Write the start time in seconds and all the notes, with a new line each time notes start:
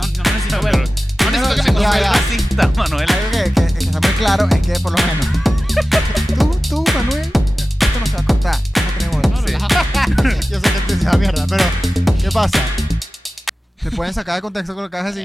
0.03 G1, open hi-hat
0.15 closed hi-hat
0.26 kick, clap, closed hi-hat
0.39 closed hi-hat
0.50 G1, open hi-hat
0.62 G1, closed hi-hat
0.73 kick, closed hi-hat
0.86 closed hi-hat
0.97 open hi-hat
1.09 closed hi-hat
1.20 kick, clap, closed hi-hat
1.33 closed hi-hat
1.44 C2, open hi-hat
1.57 G1, closed hi-hat
1.68 C2, kick, closed hi-hat
1.80 closed hi-hat
1.91 C2, open hi-hat
2.04 closed hi-hat
2.15 kick, clap, closed hi-hat
2.27 closed hi-hat
2.39 C2, open hi-hat
2.51 C2, closed hi-hat
2.62 kick, closed hi-hat
2.75 closed hi-hat
2.86 open hi-hat
2.98 closed hi-hat
3.09 kick, clap, closed hi-hat
3.22 closed hi-hat
3.33 F2, open hi-hat
3.45 C2, closed hi-hat
3.57 F2, kick, closed hi-hat
3.69 closed hi-hat
3.80 F2, open hi-hat
3.93 closed hi-hat
4.04 kick, clap, closed hi-hat
4.16 closed hi-hat
4.28 F2, open hi-hat
4.40 F2, closed hi-hat
4.51 kick, closed hi-hat
4.64 closed hi-hat
4.75 open hi-hat
4.87 closed hi-hat
4.98 kick, clap, closed hi-hat
5.11 closed hi-hat
5.22 D2, open hi-hat
5.34 A1, closed hi-hat
5.46 D2, kick, closed hi-hat
5.58 closed hi-hat
5.69 D2, open hi-hat
5.82 closed hi-hat
5.93 kick, clap, closed hi-hat
6.05 closed hi-hat
6.16 D2, clap, open hi-hat
6.29 D2, closed hi-hat
6.40 kick, closed hi-hat
6.53 closed hi-hat
6.64 open hi-hat
6.76 closed hi-hat
6.87 kick, clap, closed hi-hat
7.00 C2, closed hi-hat
7.11 D2, open hi-hat
7.23 closed hi-hat
7.35 G1, kick, closed hi-hat
7.47 closed hi-hat
7.58 G1, open hi-hat
7.71 closed hi-hat
7.82 kick, clap, closed hi-hat
7.94 closed hi-hat
8.06 G1, open hi-hat
8.18 G1, closed hi-hat
8.29 kick, closed hi-hat
8.42 closed hi-hat
8.53 open hi-hat
8.65 closed hi-hat
8.76 kick, clap, closed hi-hat
8.89 closed hi-hat
9.00 C2, open hi-hat
9.12 G1, closed hi-hat
9.24 C2, kick, closed hi-hat
9.36 closed hi-hat
9.47 C2, open hi-hat
9.60 closed hi-hat
9.71 kick, clap, closed hi-hat
9.83 closed hi-hat
9.95 C2, open hi-hat
10.07 C2, closed hi-hat
10.18 kick, closed hi-hat
10.31 closed hi-hat
10.42 open hi-hat
10.54 closed hi-hat
10.65 kick, clap, closed hi-hat
10.78 closed hi-hat
10.89 F2, open hi-hat
11.01 C2, closed hi-hat
11.13 F2, kick, closed hi-hat
11.25 closed hi-hat
11.36 F2, open hi-hat
11.49 closed hi-hat
11.60 kick, clap, closed hi-hat
11.72 closed hi-hat
11.84 F2, open hi-hat
11.96 F2, closed hi-hat
12.07 kick, closed hi-hat
12.20 closed hi-hat
12.31 open hi-hat
12.43 closed hi-hat
12.54 kick, clap, closed hi-hat
12.67 closed hi-hat
12.78 D2, open hi-hat
12.90 A1, closed hi-hat
13.02 closed hi-hat
13.14 closed hi-hat
13.25 open hi-hat
13.38 closed hi-hat